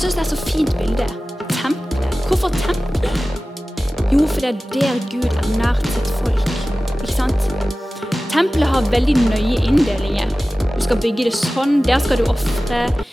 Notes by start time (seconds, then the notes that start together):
Already playing: F3 F4 G#4 D#5
0.05 D#1, cross-stick, closed hi-hat
0.26 closed hi-hat
0.37 closed hi-hat
0.46 F1, kick, open hi-hat
0.58 closed hi-hat
0.67 F1, kick, closed hi-hat
0.88 cross-stick, closed hi-hat
0.99 cross-stick, closed hi-hat
1.08 closed hi-hat
1.29 closed hi-hat
1.40 cross-stick
1.50 snare, closed hi-hat
1.70 closed hi-hat
1.91 C2, closed hi-hat
2.02 closed hi-hat
2.12 F1, cross-stick, open hi-hat
2.23 closed hi-hat
2.33 kick, closed hi-hat
2.53 cross-stick, snare, closed hi-hat
2.65 cross-stick, closed hi-hat
2.74 closed hi-hat
2.95 G#1, kick, closed hi-hat
3.06 cross-stick
3.15 F1, snare, closed hi-hat
3.36 cross-stick, closed hi-hat
3.57 closed hi-hat
3.68 closed hi-hat
3.77 F1, kick, open hi-hat
3.89 closed hi-hat
3.98 G1 G3 G4 A#4 D5, kick, closed hi-hat
4.19 cross-stick, closed hi-hat
4.30 cross-stick, closed hi-hat
4.39 closed hi-hat
4.60 closed hi-hat
4.71 cross-stick
4.81 snare, closed hi-hat
5.02 closed hi-hat
5.22 D2, closed hi-hat
5.33 closed hi-hat
5.43 G1, cross-stick, open hi-hat
5.54 closed hi-hat
5.64 kick, closed hi-hat
5.84 cross-stick, snare, closed hi-hat
5.96 cross-stick, closed hi-hat
6.00 F#1
6.05 closed hi-hat
6.26 G1, kick, closed hi-hat
6.37 cross-stick
6.46 snare, closed hi-hat
6.67 F1, cross-stick, closed hi-hat
6.88 closed hi-hat
6.99 closed hi-hat
7.08 G1, kick, open hi-hat
7.20 closed hi-hat
7.29 G1, kick, closed hi-hat
7.50 cross-stick, closed hi-hat
7.61 cross-stick, closed hi-hat
7.71 closed hi-hat
7.91 closed hi-hat
8.02 cross-stick
8.12 snare, closed hi-hat
8.33 closed hi-hat
8.53 D2, closed hi-hat
8.65 closed hi-hat
8.74 G1, cross-stick, open hi-hat
8.85 closed hi-hat
8.95 kick, closed hi-hat
9.15 cross-stick, snare, closed hi-hat
9.27 cross-stick, closed hi-hat
9.31 F#1
9.36 closed hi-hat
9.57 G2, kick, closed hi-hat
9.68 cross-stick
9.77 G#1, snare, closed hi-hat
9.98 G1, cross-stick, closed hi-hat
10.09 G1
10.19 closed hi-hat
10.30 G1, closed hi-hat
10.39 kick, open hi-hat
10.51 closed hi-hat
10.60 F1 F3 F4 G#4 D#5, kick, closed hi-hat
10.81 cross-stick, closed hi-hat
10.92 cross-stick, closed hi-hat
11.02 closed hi-hat
11.22 closed hi-hat
11.33 cross-stick
11.43 snare, closed hi-hat
11.64 closed hi-hat
11.84 C2, closed hi-hat
11.95 closed hi-hat
12.05 F1, cross-stick, open hi-hat
12.16 closed hi-hat
12.26 kick, closed hi-hat
12.46 cross-stick, snare, closed hi-hat
12.58 cross-stick, closed hi-hat
12.67 closed hi-hat
12.88 F1, kick, closed hi-hat
12.99 cross-stick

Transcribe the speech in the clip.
syns det er så fint bilde. Tempelet. Hvorfor tempelet? Jo, for det er der Gud er nært sitt folk. Ikke sant? Tempelet har veldig nøye inndelinger. Du skal bygge det sånn. Der skal du ofre.